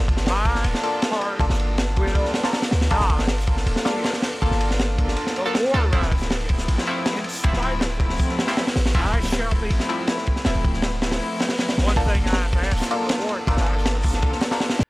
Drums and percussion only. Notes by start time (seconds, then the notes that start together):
0.08 kick, ride
0.17 snare
0.26 snare, open hi-hat
0.36 ride
0.45 kick, ride
0.55 snare
0.64 ride
0.74 snare
0.83 ride
1.02 snare, ride
1.12 snare
1.21 ride
1.39 kick, ride
1.49 snare
1.59 ride
1.78 snare, ride
1.96 kick, ride
2.06 snare
2.15 kick, ride
2.25 snare
2.34 snare, open hi-hat
2.44 snare, open hi-hat
2.53 snare, open hi-hat
2.62 snare, open hi-hat
2.71 snare, open hi-hat
2.81 snare, open hi-hat
2.90 kick, ride
3.00 snare
3.10 kick, ride
3.19 snare
3.27 snare, open hi-hat
3.38 ride
3.47 kick, ride
3.57 snare
3.67 ride
3.76 snare
3.85 snare, open hi-hat
4.04 snare, open hi-hat
4.13 snare
4.22 snare, open hi-hat
4.33 ride
4.42 kick, ride
4.51 snare
4.61 ride
4.71 snare
4.79 snare, ride
4.98 kick, ride
5.08 snare
5.16 ride
5.27 snare
5.36 ride
5.55 snare, ride
5.65 snare
5.74 ride
5.93 kick, ride
6.02 snare
6.12 kick, ride
6.22 snare
6.30 snare, open hi-hat
6.41 ride
6.49 kick, ride
6.58 snare
6.68 ride
6.78 snare
6.87 ride
7.06 snare, ride
7.15 snare
7.24 ride
7.44 kick, ride
7.53 snare
7.63 ride
7.81 snare, ride
8.00 kick, ride
8.09 snare
8.19 kick, ride
8.29 snare
8.39 snare, open hi-hat
8.47 snare, open hi-hat
8.57 snare, open hi-hat
8.67 snare, open hi-hat
8.76 snare, open hi-hat
8.85 snare, open hi-hat
8.95 kick, ride
9.05 snare
9.13 kick, ride
9.23 snare
9.32 snare, open hi-hat
9.42 ride
9.51 kick, ride
9.70 ride
9.80 snare
9.90 ride
10.07 snare, ride
10.17 snare
10.27 kick, ride
10.36 snare
10.45 snare, open hi-hat
10.55 ride
10.64 kick, ride
10.74 snare
10.82 snare, ride
11.02 snare, open hi-hat
11.11 snare, open hi-hat
11.40 snare, open hi-hat
11.49 snare, open hi-hat
11.58 snare, open hi-hat
11.68 snare, open hi-hat
11.78 snare, open hi-hat
11.87 snare, open hi-hat
11.96 kick, ride
12.07 snare
12.15 kick, ride
12.26 snare
12.33 snare, open hi-hat
12.43 ride
12.53 kick, ride
12.62 snare
12.71 ride
12.81 snare
12.91 ride
13.09 snare, ride
13.20 snare
13.29 ride
13.47 kick, ride
13.57 snare
13.66 ride
13.86 snare, ride
14.03 kick, ride
14.13 snare
14.22 kick, ride
14.32 snare
14.41 snare, open hi-hat
14.51 snare, open hi-hat
14.60 snare, open hi-hat
14.70 snare, open hi-hat
14.79 snare, open hi-hat